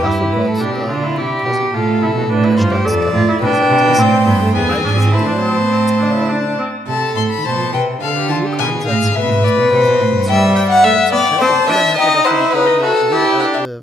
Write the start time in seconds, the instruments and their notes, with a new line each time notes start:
0.03 cello G2, viola E4, violin G4
0.32 cello A2, violin B4
0.47 violin A4
0.60 cello B2, viola D4, violin G4
0.75 viola C4
0.88 cello D3, viola D4, violin F4
1.03 viola E4
1.17 cello C3, violin E4, viola G4
1.45 cello B2, violin G4
1.74 cello A2, viola F4, violin A4
2.02 cello C3, viola E4
2.16 cello B2
2.30 cello A2, viola D4, violin B4
2.44 viola E4
2.57 cello G2, viola F4, violin C5
2.72 viola G4
2.85 cello F2, viola A4, violin D5
3.14 cello A2, viola F4
3.28 viola E4
3.41 cello B2, viola D4, violin B4 G5
3.70 cello C3
3.83 cello B2
3.97 cello A2, viola C4, violin C5
4.26 cello G2, viola B3
4.42 viola A3
4.55 cello E2, viola B3, violin G#4 G#5
4.69 viola C4
4.84 cello G#2, viola D4
4.98 viola C4
5.12 cello A2, viola E4, violin C5 A5
5.27 viola D4
5.42 viola C4
5.57 viola B3
5.71 viola C4
6.00 viola D4
6.15 viola E4
6.29 viola D4
6.59 viola C4
6.87 cello C3, violin A4 A5
7.16 cello A2, violin C6
7.31 violin B5
7.45 cello B2, violin C5 A5
7.73 cello C3, violin B4 G5
8.02 cello D3, violin A4 F5
8.17 violin G4
8.29 violin F4 A5
8.45 violin G4
8.59 cello B2, violin G#4 G#5
8.86 cello A2, violin F5
9.02 cello G#2
9.15 cello B2, violin B4 E5
9.30 cello G#2
9.44 cello A2, violin D5
9.57 cello B2
9.72 cello C3, violin C5
9.86 cello B2
10.00 cello A2
10.14 cello G2
10.29 viola G3, violin E5 G5
10.56 violin E5 G5
10.69 violin F#5
10.84 viola A3, violin E5 F#5
11.12 viola B3, violin D5 G5
11.41 viola C4, violin C5 A5
11.69 viola D4, violin E5
11.97 viola D#4, violin D#5 G5
12.25 viola E4, violin C5 F#5
12.39 violin E5
12.52 viola D#4, violin B4 F#5
12.66 violin D#5
12.80 viola F#4, violin A4 E5
12.96 violin F#5
13.10 viola E4, violin G4 A5
13.25 violin G5
13.39 viola D4, violin F#5
13.54 violin E5